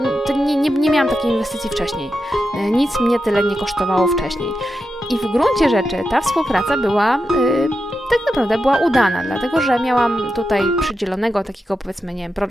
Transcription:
0.04 G#4 C#5
0.25 G#4
0.68 F4
0.87 F4 D#5
1.07 G#4 C#5
1.30 C5
1.51 A#4
1.71 G#4
1.92 A#4
2.12 C#6
2.32 G#4 C6
2.54 D#4
2.74 G#4
2.95 C5 D#6
3.16 A#4
3.34 G#4 F6
3.56 G#4
3.77 D#6
3.97 F4 C6
4.19 D#4
4.40 G#4
4.61 C5
4.81 A#4
5.02 G#4
5.23 G#4
5.42 C6
5.63 F4 A#5
5.85 F4
6.06 G#4
6.26 C5 C#6
6.48 A#4
6.54 D#6 F6
6.68 G#4 F6
6.89 G#4
7.29 F4 D#6
7.50 D#4
7.72 G#4
7.92 C5
8.12 A#4
8.34 G#4
8.54 G#4
8.73 G6
8.94 F4 G#6
9.15 D#4
9.36 G#4
9.56 C5 F6
9.77 A#4
9.97 G#4 D#6
10.18 G#4
10.60 F4 F6
10.78 D#4 D#6

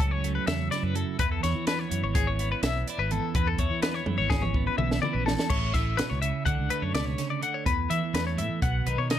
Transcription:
Already playing: C#2 F#2 F#3 A3 E4
0.00 C#4 A4, kick, closed hi-hat
0.11 C#5
0.24 A3, closed hi-hat
0.35 B4
0.46 E2 C#3 E5, snare, closed hi-hat
0.71 E4 D5, snare, closed hi-hat
0.83 F#2 B4
0.95 F#2 A4, closed hi-hat
1.19 E2 B4, kick, closed hi-hat
1.32 A4
1.43 E2 E4 C#5, snare, closed hi-hat
1.55 E3
1.67 B3 B4, snare, closed hi-hat
1.79 C#5
1.90 F#2 E3, closed hi-hat
2.03 G#1 C#5
2.15 C#4 G#4, kick, closed hi-hat
2.27 C#5
2.39 B3, closed hi-hat
2.52 B4
2.63 B1 E2 E5, snare, closed hi-hat
2.88 E4 D5, closed hi-hat
2.98 G#1 B4
3.11 E2 A4, closed hi-hat
3.35 E2 B4, kick, closed hi-hat
3.47 A4
3.58 E2 E4 C#5, kick, closed hi-hat
3.70 E3
3.82 B3 B4, snare, closed hi-hat
3.94 C#5
4.06 F#2 E3, high tom
4.18 G#1 C#5
4.30 C#4 G#4, kick, snare
4.42 C#5, mid tom
4.54 B3, kick
4.67 B4
4.78 B1 E2 E5, mid tom
4.91 snare
5.02 E4 D5, mid tom
5.13 A#1 B4
5.26 E2 A4, snare
5.39 snare
5.50 A1 A2 C#5, kick, crash
5.74 A2 E5, kick, snare, closed hi-hat
5.97 B2 B4, snare, closed hi-hat
6.10 C#2 C#5
6.22 C#3 E5, closed hi-hat
6.46 D2 D3 F#5, kick, closed hi-hat
6.59 C#2
6.70 A3 B4, closed hi-hat
6.82 F#2 C#5
6.94 C#2 B2 D5, snare, closed hi-hat
7.06 C#5
7.18 C#3, snare, closed hi-hat
7.30 D5
7.42 D3 F#5, closed hi-hat
7.54 C#5
7.66 E2 B4, kick, closed hi-hat
7.90 E3 E5, closed hi-hat
8.14 E2 A3 B4, snare, closed hi-hat
8.27 C#5
8.37 A2 E3 E5, closed hi-hat
8.49 E3
8.62 B1 B2 F#5, kick, closed hi-hat
8.86 B1 D#3 B4, closed hi-hat
8.98 B2 C#5
9.10 D#3 D#5, snare, closed hi-hat

